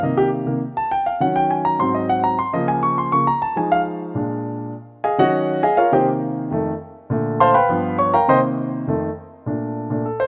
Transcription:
0.02 0.44 C3 medium
0.02 0.45 D#3 soft
0.02 0.45 A#3 medium
0.02 0.17 D#5 medium
0.17 0.26 G4 loud
0.46 0.60 C3 soft
0.46 0.60 D#3 soft
0.46 0.60 A#3 medium
0.77 0.91 A5 medium
0.91 1.05 G5 medium
1.06 1.20 F5 medium
1.20 1.76 D#3 soft
1.20 1.77 F#3 soft
1.20 1.77 C#4 medium
1.20 1.35 F#5 medium
1.36 1.50 G5 loud
1.51 1.65 G#5 medium
1.65 1.79 A#5 loud
1.79 2.35 G#2 medium
1.79 2.36 F#3 medium
1.79 2.36 C4 medium
1.79 1.94 C6 medium
1.94 2.09 D#5 medium
2.09 2.23 F#5 medium
2.24 2.38 A#5 loud
2.39 2.53 C6 medium
2.53 3.10 C#3 medium
2.53 3.11 F3 medium
2.53 3.11 A#3 medium
2.53 2.68 D#5 medium
2.68 2.82 G#5 loud
2.83 2.97 C#6 loud
2.98 3.12 C6 medium
3.12 3.25 C#3 medium
3.12 3.26 F3 soft
3.12 3.26 A#3 medium
3.12 3.27 C#6 loud
3.27 3.41 A#5 loud
3.42 3.56 A5 loud
3.56 4.12 F3 medium
3.56 4.12 G#3 soft
3.56 4.13 D#4 medium
3.56 3.71 G#5 medium
3.72 3.80 F5 loud
4.15 4.71 A#2 soft
4.15 4.71 G#3 soft
4.15 4.72 D4 medium
5.04 5.18 G#4 medium
5.04 5.18 D#5 medium
5.04 5.18 F5 medium
5.04 5.18 G#5 medium
5.18 5.61 D#3 medium
5.18 5.61 F#3 medium
5.18 5.61 C#4 medium
5.18 5.60 F#4 medium
5.18 5.60 C#5 medium
5.18 5.60 D#5 medium
5.18 5.60 F#5 loud
5.63 5.77 G#4 medium
5.63 5.77 D#5 medium
5.63 5.76 F5 medium
5.63 5.77 G#5 medium
5.77 5.92 F4 medium
5.77 5.92 A#4 medium
5.77 5.92 C#5 medium
5.77 5.92 F5 loud
5.92 6.48 C3 medium
5.92 6.48 D#3 medium
5.92 6.49 A#3 medium
5.92 6.07 G4 medium
5.92 6.07 C5 medium
5.92 6.07 D#5 medium
5.92 6.07 G5 medium
6.51 6.71 F2 medium
6.51 6.71 D#3 medium
6.51 6.72 A3 medium
7.10 7.52 A#2 medium
7.10 7.53 D3 soft
7.10 7.53 A3 medium
7.40 7.55 C5 medium
7.40 7.53 F5 medium
7.40 7.55 A5 loud
7.40 7.54 C6 loud
7.54 7.96 B4 medium
7.54 7.96 F5 medium
7.54 7.96 G5 medium
7.54 7.96 B5 loud
7.69 8.11 G2 medium
7.69 8.11 F3 medium
7.69 8.12 B3 medium
7.98 8.13 C#5 medium
7.98 8.13 C#6 loud
8.14 8.28 A#4 medium
8.14 8.28 F5 medium
8.14 8.28 G5 medium
8.14 8.28 A#5 loud
8.28 8.84 C3 medium
8.28 8.84 D#3 soft
8.28 8.85 A#3 medium
8.28 8.38 C5 medium
8.28 8.38 D#5 medium
8.28 8.38 G5 medium
8.28 8.38 C6 medium
8.87 9.07 F2 medium
8.87 9.07 D#3 medium
8.87 9.08 A3 medium
9.46 9.88 A#2 medium
9.46 9.89 A3 soft
9.46 9.89 D4 medium
9.90 10.04 A#2 medium
9.90 10.04 A3 soft
9.90 10.04 D4 medium
10.06 10.20 A4 medium
10.20 10.27 C5 loud

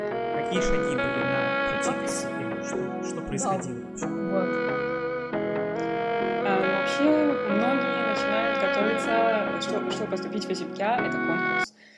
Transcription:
0.00 0.50 B2 medium
0.00 0.53 C#3 medium
0.00 0.56 E3 medium
0.00 0.13 G#3 loud
0.00 0.55 G#3 medium
0.00 0.55 B3 medium
0.00 0.56 E4 medium
0.00 0.50 F#4 medium
0.11 0.30 B1 medium
0.11 0.54 A#3 medium
0.33 0.51 G#1 medium
0.53 1.79 C#3 medium
0.53 1.80 F#3 medium
0.53 1.80 G#3 medium
0.53 0.95 B3 loud
0.53 1.80 B3 medium
0.53 1.81 E4 medium
0.98 2.68 C#4 loud
1.20 1.79 F#1 loud
1.84 2.03 F#1 medium
1.84 2.66 C#3 medium
1.84 2.67 F#3 medium
1.84 2.67 G#3 medium
1.84 2.67 B3 medium
1.84 2.67 E4 medium
2.07 2.43 F#1 loud
2.51 2.68 E1 loud
2.70 2.91 F#1 medium
2.70 3.97 C#3 medium
2.70 3.97 F#3 medium
2.70 3.97 G#3 medium
2.70 3.98 B3 medium
2.70 3.98 F#4 medium
3.59 3.95 E1 medium
4.01 4.21 C#2 loud
4.01 5.27 C#3 medium
4.01 5.28 E3 medium
4.01 5.28 G#3 medium
4.01 5.29 B3 loud
4.01 5.28 B3 medium
4.01 5.29 E4 medium
4.68 5.27 C#2 loud
5.32 5.51 C#2 medium
5.32 6.15 B2 medium
5.32 6.14 C#3 medium
5.32 6.14 E3 medium
5.32 5.77 G#3 medium
5.32 6.15 G#3 medium
5.32 6.15 E4 medium
5.55 6.44 C#2 medium
5.75 6.43 A#3 loud
6.18 7.45 C#3 medium
6.18 7.45 E3 medium
6.18 7.45 G#3 medium
6.18 7.46 B3 medium
6.18 7.46 F#4 medium
6.41 6.60 G#1 loud
6.41 6.62 B3 loud
6.62 7.07 C#4 loud
7.06 7.25 B1 medium
7.06 7.51 B3 loud
7.29 7.47 G#1 medium
7.49 8.75 C#3 medium
7.49 8.75 F#3 medium
7.49 8.76 G#3 medium
7.49 8.76 B3 medium
7.49 10.54 C#4 loud
7.49 8.77 E4 medium
8.16 8.75 F#1 loud
8.80 8.99 F#1 medium
8.80 9.62 C#3 medium
8.80 9.62 F#3 medium
8.80 9.63 G#3 medium
8.80 9.63 B3 medium
8.80 9.63 E4 medium
9.03 9.39 F#1 medium
9.47 9.64 E1 loud
9.66 10.92 C#3 medium
9.66 10.93 F#3 medium
9.66 10.93 G#3 medium
9.66 10.93 B3 medium
9.66 10.94 F#4 medium
9.90 10.11 C#2 medium
10.97 11.17 C#2 loud
10.97 11.65 C#3 medium
10.97 11.65 E3 medium
10.97 11.65 G#3 medium
10.97 11.65 B3 medium
10.97 11.65 E4 medium
10.97 11.65 F#4 loud

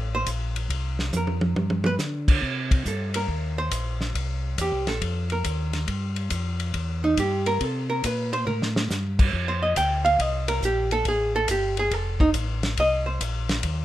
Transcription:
0.00 0.25 A1 medium
0.15 0.27 C5 loud
0.26 0.69 A#1 medium
0.26 kick soft
0.26 hi-hat pedal medium
0.26 ride medium
0.56 ride medium
0.70 1.12 C2 medium
0.70 kick soft
0.70 ride medium
0.99 snare medium
1.13 1.55 F2 medium
1.13 1.83 A#4 medium
1.13 hi-hat pedal medium
1.13 high tom soft
1.27 high tom medium
1.41 high tom medium
1.56 1.98 G2 medium
1.56 high tom medium
1.70 high tom medium
1.84 1.94 B4 loud
1.84 high tom medium
1.99 2.41 D3 medium
1.99 snare medium
1.99 hi-hat pedal medium
2.28 kick medium
2.28 crash medium
2.42 2.84 C3 medium
2.42 kick soft
2.71 kick medium
2.71 ride medium
2.85 3.27 G2 medium
2.85 3.15 A4 medium
2.85 kick soft
2.85 hi-hat pedal medium
3.14 3.55 A#4 medium
3.14 ride medium
3.28 3.70 D#2 medium
3.28 kick soft
3.58 4.11 C5 loud
3.71 4.13 A#1 medium
3.71 kick soft
3.71 hi-hat pedal medium
3.71 ride medium
4.01 snare soft
4.14 4.57 C2 medium
4.14 kick soft
4.14 ride medium
4.58 4.72 E2 medium
4.58 4.88 G4 medium
4.58 kick soft
4.58 hi-hat pedal medium
4.58 ride medium
4.72 4.87 C2 medium
4.87 5.00 A#1 medium
4.87 5.28 A4 medium
4.87 snare soft
4.87 ride soft
5.02 5.43 F2 medium
5.02 kick soft
5.02 ride medium
5.30 5.85 A#4 medium
5.30 ride soft
5.44 5.86 D#2 medium
5.44 kick soft
5.44 hi-hat pedal soft
5.44 ride medium
5.73 snare soft
5.73 ride soft
5.88 6.29 G2 medium
5.88 kick soft
5.88 ride medium
6.16 ride soft
6.30 6.73 F2 medium
6.30 kick soft
6.30 hi-hat pedal soft
6.30 ride medium
6.60 ride soft
6.74 7.16 E2 medium
6.74 kick soft
6.74 ride medium
7.04 7.17 D#4 medium
7.17 7.59 G2 medium
7.17 7.46 G4 medium
7.17 kick soft
7.17 hi-hat pedal soft
7.17 ride medium
7.46 7.64 A#4 loud
7.46 ride soft
7.61 8.02 C3 medium
7.61 7.89 A4 medium
7.61 kick soft
7.61 ride medium
7.90 8.03 A#4 medium
8.04 8.45 A#2 medium
8.04 8.32 B4 medium
8.04 kick soft
8.04 hi-hat pedal medium
8.04 ride medium
8.33 8.46 C5 loud
8.33 ride soft
8.47 8.88 A2 medium
8.47 8.64 A#4 medium
8.47 mid tom soft
8.62 snare medium
8.76 snare medium
8.90 9.31 G2 medium
8.90 snare soft
8.90 hi-hat pedal medium
9.19 kick medium
9.19 crash medium
9.33 9.75 F2 medium
9.33 kick soft
9.48 9.61 C5 medium
9.62 9.76 D#5 medium
9.76 10.18 D2 medium
9.76 10.04 G5 medium
9.76 kick soft
9.76 hi-hat pedal medium
9.76 ride medium
10.05 10.21 F5 medium
10.05 ride soft
10.19 10.61 C2 medium
10.19 10.48 D#5 medium
10.19 kick soft
10.19 ride medium
10.48 10.62 A#4 medium
10.48 ride medium
10.62 11.04 A#1 loud
10.62 10.91 G4 medium
10.62 kick soft
10.62 hi-hat pedal medium
10.91 11.05 A4 loud
10.91 ride soft
11.05 11.47 A1 medium
11.05 11.35 G#4 medium
11.05 kick soft
11.05 ride medium
11.36 11.49 A4 loud
11.48 11.90 G1 medium
11.48 11.78 G4 medium
11.48 kick soft
11.48 hi-hat pedal medium
11.48 ride medium
11.77 11.93 G#4 medium
11.77 ride soft
11.91 12.33 F1 medium
11.91 12.20 A4 medium
11.91 kick soft
11.91 ride medium
12.20 12.29 D#4 medium
12.20 kick medium
12.34 12.76 A1 loud
12.34 kick soft
12.34 hi-hat pedal medium
12.34 ride medium
12.63 snare medium
12.63 ride soft
12.77 13.19 C2 medium
12.77 13.07 D#5 medium
12.77 kick soft
12.77 ride medium
13.06 13.20 C5 medium
13.21 13.63 A#1 medium
13.21 kick soft
13.21 hi-hat pedal medium
13.21 ride medium
13.49 snare medium
13.49 ride soft
13.63 13.84 D#2 medium
13.63 kick soft
13.63 ride medium

